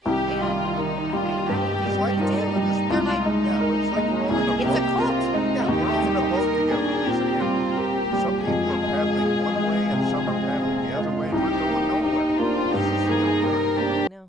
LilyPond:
<<
  \new Staff \with { instrumentName = "String section" } { \time 4/4 \key c \minor \tempo 4 = 86 << { <bes ees''>1~ | <bes ees''>1 | <bes bes'>1 | <c' f''>1 |
<bes c''>1 | } \\ { g'1 | aes1 | g''1 | aes'1 |
g''1 | } >> }
  \new Staff \with { instrumentName = "Violin section" } { \time 4/4 \key c \minor g'8 f'8 ees'8 f'8 g'4 ees'4 | f'8 ees'4. aes'8 g'8 f'8 ees'8 | g'4 bes'8 aes'8 g'8 f'8 g'4 | aes'2.~ aes'8 r8 |
g'4 ees'8 f'8 g'8 aes'8 bes'8 g'8 | }
  \new Staff \with { instrumentName = "Cello" } { \time 4/4 \key c \minor ees2 g2 | aes4. bes4. c'4 | ees'4. d'8 c'4. bes8 | aes2~ aes8 c'4 f'8 |
ees'4. d'8 ees'4. d'8 | }
  \new Staff \with { instrumentName = "Felt piano" } { \clef bass \time 4/4 \key c \minor c,8 g8 bes'8 g8 g,8 g8 bes'8 g8 | c,8 aes8 bes'8 aes8 c,8 c8 bes'8 aes8 | ees,8 g8 bes'8 bes8 bes,8 g8 bes'8 g8 | f,8 aes8 aes'8 aes8 c8 aes8 aes'8 aes8 |
c,8 bes8 g'8 bes8 g,8 bes8 g'8 bes8 | }
>>